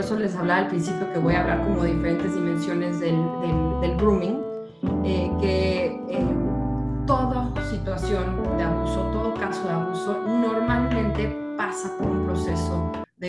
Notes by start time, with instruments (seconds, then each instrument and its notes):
Already playing: upright piano D3 E3 A3 C#5, tenor saxophone B3
0.42 tenor saxophone D4
0.87 tenor saxophone F#4
1.21 upright piano C#3
1.26 fingered electric bass B1, upright piano E3 D4, cajon bass
1.31 upright piano A3, tenor saxophone E4
1.36 upright piano C#5
1.56 cajon slap
1.74 tenor saxophone D4, cajon slap
2.19 cajon slap
2.46 cajon slap
2.65 cajon slap
3.09 tenor saxophone B3, cajon slap
3.35 cajon slap
3.52 fingered electric bass C#2, cajon bass
3.99 tenor saxophone A3, cajon slap
4.24 cajon slap
4.43 cajon slap
4.69 cajon slap
4.83 fingered electric bass E2, upright piano F#3 G3, cajon bass
4.87 upright piano A3 D4, tenor saxophone B3
5.13 cajon slap
5.31 fingered electric bass E2, cajon slap
5.77 cajon slap
6.03 cajon slap
6.14 upright piano G3
6.18 fingered electric bass A1, upright piano B3, cajon bass
6.23 upright piano C3
6.27 upright piano D4
6.67 cajon slap
6.91 cajon slap
7.10 cajon bass
7.55 fingered electric bass G1, tenor saxophone D4, cajon slap
7.81 cajon slap
8.00 fingered electric bass A#1, tenor saxophone F#4, cajon slap
8.27 cajon slap
8.38 upright piano A3
8.43 fingered electric bass B1, tenor saxophone E4, upright piano C#5, cajon bass
8.48 upright piano D4
8.52 upright piano E4
8.72 cajon slap
8.90 cajon slap
9.35 tenor saxophone F#4, cajon slap
9.61 cajon slap
9.81 cajon slap
10.26 tenor saxophone E4, cajon slap
10.50 cajon slap
10.68 fingered electric bass C#2, cajon bass
11.15 tenor saxophone D4, cajon slap
11.40 cajon slap
11.59 tenor saxophone F#4, cajon slap
11.85 cajon slap
11.99 upright piano G3 A3, cajon bass
12.03 fingered electric bass E2, upright piano D4 F#4, tenor saxophone F#4
12.30 cajon slap
12.48 fingered electric bass E2, tenor saxophone E4, cajon slap
12.75 cajon slap
12.94 cajon slap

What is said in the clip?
eso les hablaba al principio que voy a hablar como diferentes dimensiones del, del, grooming, eh, que toda situación de abuso, todo caso de abuso, normalmente pasa por un proceso de